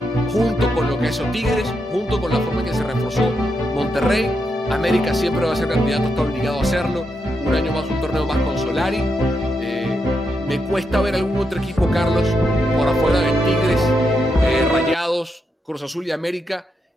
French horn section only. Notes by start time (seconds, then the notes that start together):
Already playing: D4 F4
1.44 A3 G4
6.62 G3 E4
11.80 C5 E5
14.36 B4